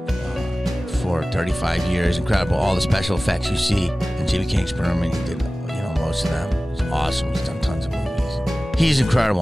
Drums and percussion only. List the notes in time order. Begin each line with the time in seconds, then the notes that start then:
0.09 kick, crash, tambourine
0.23 tambourine
0.37 open hi-hat, tambourine
0.53 tambourine
0.65 snare, open hi-hat, tambourine
0.94 kick, open hi-hat, tambourine
1.09 tambourine
1.22 open hi-hat
1.37 tambourine
1.50 kick, open hi-hat, tambourine
1.65 tambourine
1.78 snare, open hi-hat, tambourine
1.93 snare
2.06 kick, open hi-hat
2.33 kick, open hi-hat, tambourine
2.48 tambourine
2.62 open hi-hat, tambourine
2.77 tambourine
2.89 snare, open hi-hat, tambourine
3.05 tambourine
3.17 kick, open hi-hat, tambourine
3.32 tambourine
3.45 open hi-hat
3.59 tambourine
3.73 kick, open hi-hat, tambourine
3.87 tambourine
4.00 snare, open hi-hat, tambourine
4.15 snare
4.28 kick, open hi-hat, tambourine
4.43 tambourine
4.56 kick, open hi-hat, tambourine
4.70 tambourine
4.84 open hi-hat, tambourine
4.98 tambourine
5.12 snare, open hi-hat, tambourine
5.39 kick, open hi-hat, tambourine
5.54 tambourine
5.68 open hi-hat
5.82 tambourine
5.96 kick, open hi-hat, tambourine
6.10 tambourine
6.24 snare, open hi-hat, tambourine
6.52 kick, open hi-hat
6.79 kick, open hi-hat, tambourine
6.93 tambourine
7.07 open hi-hat, tambourine
7.34 snare, open hi-hat, tambourine
7.63 kick, open hi-hat, tambourine
7.78 tambourine
7.91 open hi-hat, tambourine
8.06 tambourine
8.18 kick, open hi-hat, tambourine
8.46 snare, open hi-hat, tambourine
8.62 tambourine
8.73 kick, open hi-hat, tambourine
8.88 tambourine
9.01 tambourine, crash
9.17 tambourine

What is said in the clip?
uh, for 35 years. Incredible. All the special effects you see. And Jimmy King Experiment, he did, you know, most of them. He's awesome. He's done tons of movies. And he's incredible.